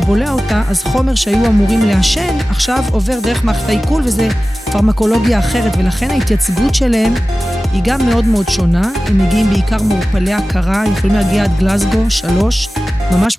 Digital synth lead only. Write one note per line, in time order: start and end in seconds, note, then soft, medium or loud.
0.02 0.15 G5 medium
0.38 0.58 G5 loud
0.86 0.98 G5 loud
1.33 1.78 G5 loud
1.81 1.91 F5 loud
1.93 2.05 G5 medium
2.28 2.49 G5 loud
2.76 2.89 G5 loud
3.24 3.36 A#5 loud
3.48 3.80 F5 loud
3.83 3.96 G5 medium
4.19 4.39 G5 loud
4.67 4.79 G5 loud
5.14 5.27 A#5 loud
5.38 5.71 F5 loud
5.74 5.86 G5 medium
6.09 6.30 G5 loud
6.57 6.70 G5 loud
7.05 7.17 G#5 loud
7.29 7.61 F5 loud
7.64 7.77 G5 loud
8.00 8.20 G5 loud
8.47 8.60 G5 loud
8.95 9.08 G#5 loud
9.19 9.52 F5 loud
9.55 9.67 G5 loud
9.91 10.11 G5 loud
10.38 10.51 G5 loud
10.86 10.98 G#5 loud
11.09 11.42 F5 loud
11.45 11.58 G5 medium
11.81 12.01 G5 loud
12.28 12.41 G5 loud
12.76 12.89 G#5 loud
13.00 13.25 F5 loud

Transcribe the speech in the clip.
בולע אותה, אז חומר שהיו אמורים לעשן, עכשיו עובר דרך מערכת העיכול וזה פרמקולוגיה אחרת, ולכן ההתייצגות שלהם היא גם מאוד מאוד שונה. הם מגיעים בעיקר מעורפלי הכרה, יכולים להגיע עד גלסגו, שלוש, ממש